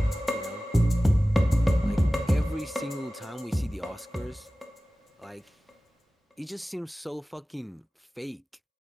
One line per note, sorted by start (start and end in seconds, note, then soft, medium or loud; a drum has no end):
0.12 shaker medium
0.28 cross-stick medium
0.28 shaker medium
0.43 shaker medium
0.74 1.07 A#1 medium
0.74 shaker medium
0.91 shaker medium
1.05 1.41 G#1 loud
1.05 kick medium
1.05 shaker medium
1.36 kick medium
1.36 cross-stick medium
1.36 shaker soft
1.52 1.75 A#1 loud
1.52 shaker medium
1.67 kick medium
1.67 cross-stick medium
1.67 shaker medium
1.83 1.99 G#1 medium
1.98 2.21 F#1 medium
1.98 kick medium
1.98 shaker medium
2.14 cross-stick medium
2.14 shaker medium
2.29 kick loud
2.29 shaker medium
2.59 shaker soft
2.75 cross-stick medium
2.75 shaker medium
2.91 shaker medium
3.22 shaker medium
3.38 shaker medium
3.52 kick medium
3.52 shaker medium
3.83 cross-stick medium
3.83 shaker soft
3.99 shaker medium
4.14 kick medium
4.14 cross-stick medium
4.14 shaker medium
4.46 shaker soft
4.61 cross-stick medium
4.61 shaker medium
4.76 shaker medium
5.07 shaker soft
5.22 cross-stick medium
5.22 shaker medium
5.38 shaker medium
5.69 cross-stick medium
5.69 shaker medium
5.85 shaker medium
6.00 shaker medium
6.31 cross-stick medium
6.31 shaker soft
6.46 shaker medium
6.62 cross-stick medium
6.62 shaker medium
6.93 shaker soft
7.09 cross-stick medium
7.09 shaker medium